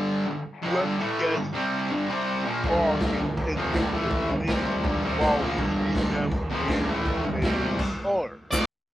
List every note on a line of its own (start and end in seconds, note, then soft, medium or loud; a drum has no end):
0.00 0.25 G2 medium
0.00 0.25 D3 loud
0.00 0.26 G3 loud
0.26 0.40 G2 medium
0.26 0.41 D3 medium
0.62 0.80 F2 medium
0.62 0.80 C3 medium
0.62 0.81 F3 loud
0.81 0.98 G2 medium
0.81 0.98 D3 medium
0.81 0.99 G3 loud
0.98 1.35 A2 medium
0.98 1.35 E3 medium
0.98 1.36 A3 loud
1.36 1.50 G2 medium
1.36 1.50 D3 medium
1.53 1.90 C3 medium
1.53 1.90 G3 medium
1.53 1.91 C4 medium
1.90 2.08 G2 loud
1.90 2.08 D3 loud
1.90 2.08 G3 loud
2.08 2.44 C3 medium
2.08 2.45 G3 medium
2.08 2.46 C4 medium
2.44 2.63 A#2 medium
2.44 2.64 F3 medium
2.44 2.64 A#3 medium
2.64 3.18 G2 medium
2.64 3.18 D3 medium
2.64 3.19 G3 loud
2.64 kick loud
2.64 floor tom medium
2.82 floor tom medium
3.00 kick loud
3.00 snare loud
3.00 floor tom medium
3.19 3.34 G2 medium
3.19 3.34 D3 medium
3.19 floor tom medium
3.37 kick loud
3.37 floor tom medium
3.55 3.73 F2 medium
3.55 3.74 C3 loud
3.55 3.75 F3 medium
3.55 floor tom medium
3.73 3.92 G2 medium
3.73 3.92 D3 loud
3.73 3.93 G3 medium
3.73 kick loud
3.73 snare loud
3.73 floor tom medium
3.92 4.29 A2 medium
3.92 4.30 E3 medium
3.92 4.30 A3 medium
3.92 floor tom medium
4.10 kick loud
4.10 floor tom medium
4.29 4.45 G2 medium
4.29 4.45 D3 medium
4.29 floor tom medium
4.47 4.84 C3 medium
4.47 4.84 G3 medium
4.47 4.85 C4 loud
4.47 kick loud
4.47 snare loud
4.47 floor tom medium
4.66 floor tom medium
4.83 5.02 G2 loud
4.83 5.03 D3 loud
4.83 5.03 G3 loud
4.83 kick loud
4.83 floor tom medium
5.02 5.40 C3 medium
5.02 5.40 G3 medium
5.02 5.40 C4 medium
5.02 floor tom medium
5.20 kick loud
5.20 snare loud
5.20 floor tom medium
5.40 5.58 A#2 medium
5.40 5.58 F3 medium
5.40 5.59 A#3 loud
5.40 floor tom medium
5.58 6.12 G2 medium
5.58 6.13 D3 loud
5.58 6.14 G3 loud
5.58 kick loud
5.58 floor tom medium
5.76 floor tom medium
5.95 kick loud
5.95 snare loud
5.95 floor tom medium
6.13 6.28 G2 medium
6.13 6.29 D3 medium
6.13 floor tom medium
6.32 kick loud
6.32 floor tom medium
6.50 6.68 F2 medium
6.50 6.69 C3 medium
6.50 6.69 F3 medium
6.50 floor tom medium
6.68 6.86 G2 medium
6.68 6.85 D3 medium
6.68 6.86 G3 loud
6.68 kick loud
6.68 snare loud
6.68 floor tom medium
6.86 7.23 A2 medium
6.86 7.23 E3 medium
6.86 7.24 A3 loud
6.86 floor tom medium
7.05 kick loud
7.05 floor tom medium
7.24 7.39 G2 medium
7.24 7.39 D3 medium
7.24 floor tom medium
7.42 7.79 C3 medium
7.42 7.79 G3 loud
7.42 7.80 C4 medium
7.42 kick loud
7.42 snare loud
7.42 floor tom medium
7.61 floor tom medium
7.79 kick loud
7.79 crash loud
8.51 8.66 F2 medium
8.51 8.66 D5 medium
8.51 kick loud
8.51 snare loud
8.51 crash loud
8.51 crash medium
8.51 shaker medium
8.55 8.66 C3 medium
8.55 8.66 F3 loud